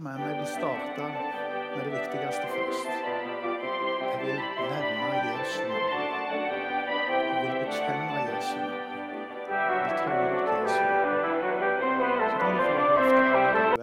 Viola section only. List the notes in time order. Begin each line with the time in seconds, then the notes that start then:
0.16 B3 D4
0.36 B3 D4
0.55 B3 D4
0.74 C4 D4
0.93 C4 D4
1.12 C4 D4
1.32 B3 D4
1.51 B3 D4
1.70 B3 D4
1.89 B3 D4
2.08 B3 D4
2.27 B3 D4
2.47 B3 E4
2.67 B3 E4
2.85 B3 E4
3.04 B3 F4
3.24 B3 F4
3.42 B3 F4
3.61 G3 E4
3.80 G3 E4
4.00 G3 E4
4.19 G3 E4
4.37 G3 E4
4.57 G3 E4
4.76 G3 D4
4.96 G3 D4
5.15 G3 D4
5.34 E3 E4
5.53 E3 E4
5.72 E3 E4
5.91 A3 D4
6.10 A3 D4
6.30 A3 D4
6.50 B3 D4
6.68 B3 D4
6.88 B3 D4
7.08 C4 G4
7.27 C4 G4
7.47 C4 G4
7.67 A3 D4
7.87 A3 D4
8.07 A3 D4
8.27 B3 D4
8.48 B3 D4
8.69 B3 D4
8.89 B3 D4
9.09 B3 D4
9.29 B3 D4
9.49 E5
10.08 D5
10.66 B4
11.81 C5
12.39 D5
12.97 E5
13.54 C5